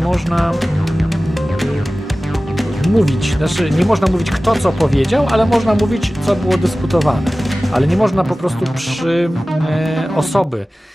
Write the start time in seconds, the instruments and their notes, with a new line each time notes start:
0.02 acid bass C3
0.13 fingered electric bass G1, acid bass G2, ambient pad F3 A#3 D4 G4, kick, ride
0.26 acid bass G1, ride, low conga
0.38 acid bass G2, kick, ride, muted conga
0.50 fingered electric bass G1, soft synth lead C5, snare
0.62 acid bass F2, snare, clap, ride
0.75 acid bass G2
0.86 fingered electric bass G1, acid bass G2, ride
1.00 acid bass G2, kick
1.12 acid bass G3, ride
1.24 fingered electric bass D2
1.36 soft synth lead C5, ride
1.49 fingered electric bass G1, acid bass F2, soft synth lead C5
1.61 acid bass A#3, snare, clap, ride
1.74 acid bass G#2
1.85 fingered electric bass G1, acid bass F2, ride
1.98 muted conga
2.10 fingered electric bass G1, acid bass G3, kick, ride
2.23 acid bass D3, ride
2.34 acid bass C3, soft synth lead G4, kick, ride, muted conga
2.47 fingered electric bass G1, acid bass G2, soft synth lead G4
2.59 snare, clap, ride
2.72 acid bass G#2, snare
2.84 fingered electric bass G1, acid bass F2, ride
2.96 acid bass G2, muted conga
3.08 ride
3.21 fingered electric bass D2, acid bass D3
3.32 acid bass C3, kick, ride
3.45 fingered electric bass G1, acid bass F3, muted conga, low conga
3.57 acid bass G3, clap, ride
3.70 acid bass D3, snare
3.82 fingered electric bass G1, acid bass G2, snare, ride
3.95 acid bass G2
4.06 fingered electric bass G1, acid bass G2, ambient pad C4, kick, ride
4.19 acid bass G1, ride, low conga
4.31 acid bass G2, kick, ride, muted conga
4.43 fingered electric bass G1, snare
4.55 acid bass F2, snare, clap, ride
4.69 acid bass G2
4.80 fingered electric bass G1, acid bass G2, ride
4.93 acid bass G2, kick
5.04 acid bass G3, ride
5.18 fingered electric bass D2
5.29 ride
5.43 fingered electric bass G1, acid bass F2
5.53 acid bass A#3, snare, clap, ride
5.67 acid bass G#2
5.79 fingered electric bass G1, acid bass F2, ride
5.92 muted conga
6.03 fingered electric bass G1, acid bass G3, kick, ride
6.15 acid bass D3, ride
6.27 acid bass C3, snare, ride, muted conga
6.40 fingered electric bass G1, acid bass G2
6.52 clap, ride, high conga
6.65 acid bass G#2, snare, ride
6.77 fingered electric bass G1, acid bass F2
6.90 acid bass G2, ride, muted conga
7.01 ride
7.14 fingered electric bass D2, acid bass D3
7.26 acid bass G2, snare, ride
7.32 snare, ride
7.39 fingered electric bass G1, acid bass G3, snare, ride, muted conga, low conga
7.45 snare, ride
7.51 acid bass G3, clap, ride
7.63 acid bass G2, snare, ride, high conga
7.75 fingered electric bass G1, acid bass A#2, ride, muted conga
7.89 acid bass G2, snare
8.00 acid bass C3, ambient pad D#3 C4 D4 A#4
8.13 acid bass C2, low conga
8.25 acid bass C3, muted conga
8.49 acid bass A#2
8.62 acid bass C3
8.74 acid bass C3
8.87 acid bass C3
8.98 acid bass C4
9.36 acid bass A#2
9.47 acid bass D#4
9.60 acid bass D3
9.72 acid bass A#2
9.85 muted conga
9.96 acid bass C4
10.10 acid bass G3
10.21 acid bass F3, muted conga
10.35 acid bass C3